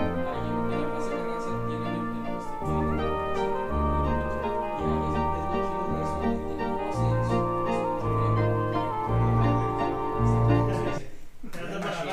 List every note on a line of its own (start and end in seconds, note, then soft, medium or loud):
0.00 0.28 F2 soft
0.00 0.11 G3 soft
0.00 0.11 D#4 soft
0.00 0.16 A4 medium
0.00 0.33 C5 soft
0.00 0.15 A5 medium
0.15 0.23 C4 soft
0.15 0.35 C5 medium
0.15 0.33 C6 medium
0.33 0.66 A#1 soft
0.33 2.22 A#3 soft
0.33 2.25 A#4 medium
0.33 2.09 D5 soft
0.33 2.26 A#5 soft
0.72 0.87 F3 soft
0.72 0.80 D4 soft
0.72 0.87 D4 soft
0.72 0.81 D5 soft
0.72 0.80 F5 soft
1.11 1.25 F3 soft
1.11 1.20 D4 soft
1.11 1.25 D4 soft
1.11 1.19 D5 soft
1.11 1.19 F5 soft
1.48 1.80 A#1 soft
1.85 2.00 F3 soft
1.85 1.94 D4 soft
1.85 2.00 D4 soft
1.85 1.94 D5 soft
1.85 1.93 F5 soft
2.25 2.40 F3 soft
2.25 2.33 D4 soft
2.25 2.40 D4 soft
2.25 2.46 A#4 medium
2.25 2.35 D5 soft
2.25 2.33 F5 soft
2.45 2.65 A4 medium
2.61 2.92 D#2 medium
2.61 2.95 G3 soft
2.61 2.96 G4 soft
2.61 2.82 G4 medium
2.61 2.96 A#5 soft
2.80 2.93 D5 medium
2.91 3.01 F5 soft
2.97 3.34 G3 soft
2.97 3.12 G3 soft
2.97 3.05 A#3 soft
2.97 3.12 A#3 soft
2.97 3.35 G4 soft
2.97 3.06 G4 soft
2.97 3.38 D#5 medium
2.97 3.07 G5 soft
2.97 3.34 A#5 soft
3.34 3.69 G3 soft
3.34 3.49 G3 soft
3.34 3.44 A#3 soft
3.34 3.49 A#3 soft
3.34 3.44 G4 soft
3.34 3.72 G4 soft
3.34 3.53 A#4 medium
3.34 3.44 G5 soft
3.34 3.69 A#5 soft
3.54 3.73 C5 medium
3.69 4.00 D2 medium
3.69 4.41 G#3 medium
3.69 4.42 F4 soft
3.69 4.06 D5 medium
3.69 4.42 A#5 soft
4.06 4.19 G#3 soft
4.06 4.14 A#3 soft
4.06 4.20 A#3 soft
4.06 4.14 G#4 soft
4.06 4.45 C5 medium
4.06 4.14 A#5 soft
4.42 4.80 G#3 soft
4.42 4.56 G#3 soft
4.42 4.55 A#3 soft
4.42 4.52 A#3 soft
4.42 4.80 F4 soft
4.42 4.52 G#4 soft
4.42 4.61 A#4 medium
4.42 4.51 A#5 soft
4.42 4.78 A#5 medium
4.62 4.81 G#4 medium
4.78 5.08 D#2 medium
4.78 5.09 D#2 medium
4.78 6.58 G3 medium
4.78 6.59 D#4 medium
4.78 6.41 G4 medium
4.78 6.31 A#5 soft
5.14 5.28 G3 soft
5.14 5.28 A#3 soft
5.14 5.23 A#3 soft
5.14 5.23 G4 soft
5.14 5.23 A#5 soft
5.52 5.65 G3 soft
5.52 5.60 A#3 soft
5.52 5.65 A#3 soft
5.52 5.61 G4 soft
5.52 5.60 A#5 soft
5.86 6.16 D#2 medium
6.21 6.35 G3 soft
6.21 6.35 A#3 soft
6.21 6.31 A#3 soft
6.21 6.31 G4 soft
6.21 6.30 A#5 soft
6.59 6.96 G3 medium
6.59 6.73 G3 soft
6.59 6.68 A#3 soft
6.59 6.73 A#3 medium
6.59 6.95 D#4 medium
6.59 6.69 G4 soft
6.59 6.76 A#4 medium
6.59 6.67 A#5 soft
6.59 6.92 A#5 medium
6.78 6.95 G#4 medium
6.93 7.24 A#1 medium
6.93 7.24 A#2 medium
6.93 7.28 F3 medium
6.93 7.29 F4 soft
6.93 7.10 G4 medium
6.93 7.29 A#5 medium
7.11 7.31 C5 medium
7.29 8.02 F3 medium
7.29 7.44 F3 medium
7.29 7.44 A#3 medium
7.29 7.39 A#3 soft
7.29 8.00 F4 medium
7.29 7.39 F4 soft
7.29 7.68 D5 medium
7.29 7.38 A#5 soft
7.29 8.01 A#5 medium
7.66 7.81 F3 soft
7.66 7.75 A#3 soft
7.66 7.80 A#3 medium
7.66 7.75 F4 medium
7.66 7.86 G#4 medium
7.66 7.74 A#5 soft
7.85 8.03 A#4 medium
8.01 8.31 A1 medium
8.01 8.31 A2 medium
8.01 8.36 D#3 medium
8.01 8.37 F4 soft
8.01 8.39 D5 medium
8.01 8.36 C6 medium
8.37 8.84 D#3 medium
8.37 8.51 F3 medium
8.37 8.45 D#4 soft
8.37 8.51 D#4 medium
8.37 8.84 F4 medium
8.37 8.46 F4 soft
8.37 8.74 C5 medium
8.37 8.45 C6 soft
8.37 9.07 C6 soft
8.74 8.86 F3 medium
8.74 8.86 D#4 medium
8.74 8.83 D#4 medium
8.74 8.83 F4 medium
8.74 8.93 A#4 medium
8.74 8.82 C6 medium
8.91 9.08 A4 medium
9.08 9.37 A#1 medium
9.08 9.37 A#2 medium
9.08 10.98 D3 medium
9.08 10.98 F4 medium
9.08 10.64 G4 medium
9.08 10.98 A#5 medium
9.43 9.57 F3 medium
9.43 9.52 D4 soft
9.43 9.57 D4 medium
9.43 9.51 F4 medium
9.43 9.51 A#5 soft
9.79 9.93 F3 medium
9.79 9.88 D4 medium
9.79 9.93 D4 medium
9.79 9.88 F4 medium
9.79 9.87 A#5 medium
10.14 10.43 A#1 medium
10.14 10.43 A#2 medium
10.49 10.62 F3 medium
10.49 10.62 D4 medium
10.49 10.57 D4 medium
10.49 10.58 F4 medium
10.49 10.57 A#5 soft
10.86 10.98 F3 medium
10.86 10.98 D4 medium
10.86 10.95 D4 medium
10.86 10.94 F4 medium
10.86 10.95 A#5 medium